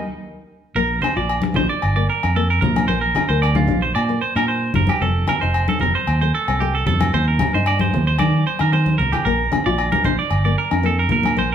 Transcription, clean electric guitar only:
0.76 A#4
1.02 C5
1.17 D5
1.43 muted clean electric guitar stroke
1.56 C5
1.69 D5
1.96 D5
2.10 A#4
2.36 A4
2.50 A#4
2.61 A#4
2.88 C5
3.01 A#4
3.29 C5
3.42 D5
3.56 F4
3.82 C5
3.95 D5
4.21 C5
4.36 A#4
4.48 C5
4.76 A#4
4.89 G4
5.02 A4
5.29 A#4
5.41 C5
5.69 A4
5.81 A#4
5.95 C5
6.21 C5
6.35 A4
6.60 G4
6.75 A4
6.87 A4
7.14 C5
7.28 A#4
7.54 C5
7.67 D5
7.81 C5
8.07 C5
8.19 D5
8.47 C5
8.61 A#4
8.73 C5
8.98 A#4
9.12 G4
9.25 A#4
9.66 D5
9.92 A#4
10.05 C5
10.19 D5
10.45 D5
10.58 A#4
10.86 A4
10.99 A#4
11.12 A#4
11.39 C5

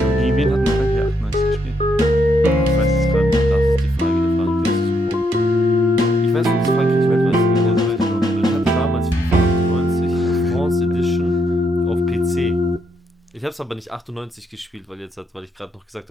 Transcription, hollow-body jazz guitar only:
Already playing: G3 C4 E4
2.44 E3 A#3 C#4
6.45 F3 A3 E4 G4
7.33 F3 A3 G4
8.67 A3 E4 G4
9.31 F3 A3 G4

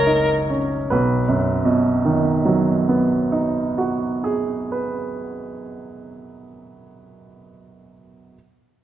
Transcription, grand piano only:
Already playing: F#1 C#2 C#4 D#4 A#4 C#5 D#5 E5
0.06 D#4
0.50 C#4
0.90 B1 B4
1.28 F#2
1.65 B2
2.05 D#3
2.45 F#3
2.89 B3
3.32 D#4
3.78 F#4
4.24 G#4
4.72 B4

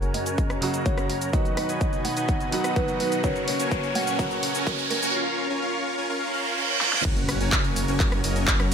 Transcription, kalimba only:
Already playing: A#4
0.14 D#5
0.86 C#5
1.10 C#5
1.34 D#5
1.57 D#5
2.05 F#5
2.76 B4
3.00 B4
3.24 C#5
3.48 C#5
3.95 F#5
4.67 A#4
4.90 A#4

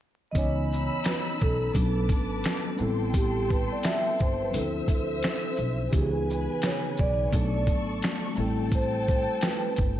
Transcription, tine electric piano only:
0.32 E3 B3 C#4
0.37 D#4 G#5
1.74 F#3 B3 C#4 D4 A4
2.76 G3 B3 C4
2.81 E4 A4
4.51 F3 C4 D4
4.55 E4 A4
5.91 C#3 D#3 B3
5.95 E3 D#4 G#4
7.31 F#3 A3 B3 D4 A4
8.34 G3 A3 C4
8.38 E4 A4

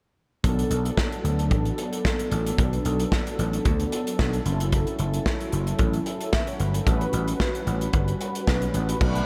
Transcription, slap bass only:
0.44 B1
0.70 B1
1.24 D2
1.51 A1
2.32 A1
2.58 B1
2.85 B1
3.39 A1
3.65 D2
4.19 B1
4.45 F#1
4.99 F#1
5.53 F#1
5.79 A1
6.60 G1
6.87 A1
7.13 A1
7.67 A1
7.93 G1
8.47 B1
8.74 A1
9.01 B1

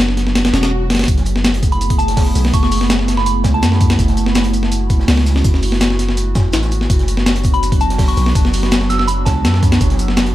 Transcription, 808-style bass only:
Already playing: F#1
0.54 E1
0.90 F#1
1.08 F#1
2.36 B1
2.54 F#1
3.45 C#2
3.63 F#2
3.99 F#1
5.08 C#2
5.45 F#1
6.53 A1
6.72 G#1
6.90 F#1
8.17 B1
8.35 F#1
9.26 C#2
9.44 F#2
9.81 F#1

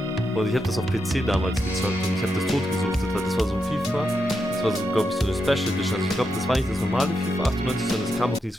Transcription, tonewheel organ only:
Already playing: B4 D#5 F5 D#6
1.56 A#4 C#5 F#5 C#6

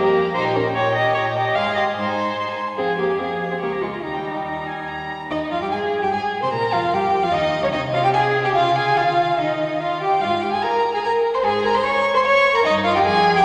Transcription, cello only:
Already playing: F2
0.35 A#2
0.76 A#2
1.16 A#2
1.57 G#2
1.97 G#2
2.38 G#2
2.78 F2
3.20 F2
3.61 C#2
4.03 D#2
4.46 D#2
4.88 D#2
5.30 D#2
5.51 F2
5.61 G2
5.72 G#2
6.03 G2
6.12 G#2
6.42 C3
6.52 A#2
6.73 F2
6.92 G2
7.22 F2
7.33 D#2
7.63 C#2
7.73 C3
8.55 C#3
8.96 D#3
10.21 G#2
11.45 G#2
12.65 G2
13.06 F2

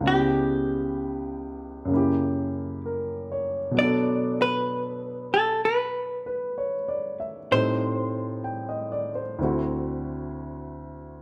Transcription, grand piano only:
0.00 C#2 C#3
0.06 B3 E4
0.11 G4
1.85 F#2 C#3
1.91 A#3 E4
1.97 G4
2.86 A#4
3.32 C#5
3.71 B2 F#3
3.77 B3 D4
3.83 A4
6.26 B4
6.58 C#5
6.88 D5
7.20 E5
7.51 A2 G3 C4 D#4 A4
8.44 G5
8.69 D#5
8.92 D5
9.15 C5
9.39 D2 D3 C4
9.43 E4 F#4

